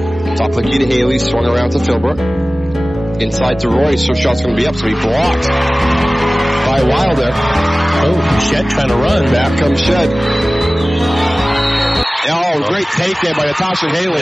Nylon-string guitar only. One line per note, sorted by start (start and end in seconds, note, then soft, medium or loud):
0.00 0.61 E3 soft
0.00 0.22 G#3 medium
0.00 0.22 C#4 medium
0.00 0.22 E4 medium
0.25 0.50 G#3 medium
0.25 0.50 C#4 medium
0.25 0.50 E4 medium
0.63 1.38 A2 medium
0.63 1.01 G3 medium
0.63 1.01 B3 medium
0.63 1.02 C#4 medium
1.20 1.75 G3 medium
1.20 1.75 B3 medium
1.20 1.75 C#4 medium
1.41 2.15 E3 soft
1.79 2.03 G3 medium
1.79 2.04 B3 medium
1.79 2.04 C#4 medium
2.18 2.92 D3 medium
2.18 2.72 F#3 medium
2.18 2.72 C#4 medium
2.18 2.72 E4 medium
2.74 3.29 F#3 medium
2.74 3.29 C#4 medium
2.74 3.29 E4 medium
2.94 3.69 A2 medium
3.33 3.68 F#3 medium
3.33 3.68 C#4 medium
3.33 3.68 E4 medium
3.70 4.46 D#3 soft
3.70 4.25 C#4 medium
3.70 4.25 F#4 medium
3.70 4.26 A4 medium
4.28 4.83 C4 medium
4.28 4.83 F#4 medium
4.48 5.23 G#3 medium
4.85 5.10 C4 medium
4.85 5.10 F#4 medium
4.85 5.11 A4 medium
5.23 5.98 C#3 soft
5.23 5.78 B3 medium
5.23 5.79 E4 medium
5.23 5.78 G#4 medium
5.80 6.16 B3 medium
5.80 6.17 E4 medium
5.80 6.17 G#4 medium
6.01 6.76 G#3 soft
6.20 6.74 B3 medium
6.20 6.75 E4 medium
6.20 6.75 G#4 medium
6.78 7.36 B3 medium
6.78 7.32 D4 medium
6.78 7.33 A4 medium
6.78 7.33 C#5 medium
7.37 7.90 G#3 medium
7.37 7.91 D4 medium
7.56 8.30 E3 medium
7.93 8.28 G#3 medium
7.93 8.29 D4 medium
7.93 8.29 F4 medium
8.30 9.06 A2 medium
8.30 8.86 G#3 soft
8.30 8.86 C#4 medium
8.30 8.86 E4 medium
8.88 9.43 G#3 medium
8.88 9.43 C#4 medium
8.88 9.43 E4 medium
9.08 9.83 E3 medium
9.46 9.71 G#3 medium
9.46 9.71 C#4 medium
9.46 9.71 E4 medium
9.84 10.59 A2 medium
9.84 10.39 G#3 medium
9.84 10.39 C#4 medium
9.84 10.39 E4 medium
10.42 10.96 G#3 medium
10.42 10.97 C#4 medium
10.42 10.97 E4 medium
10.61 11.36 E3 medium
11.00 11.25 G#3 medium
11.00 11.25 C#4 medium
11.00 11.25 E4 medium
11.38 12.03 A2 medium
11.38 11.76 G#3 medium
11.38 11.76 C#4 medium
11.38 11.77 E4 medium
11.95 12.03 G#3 medium
11.95 12.03 C#4 medium
11.95 12.03 E4 medium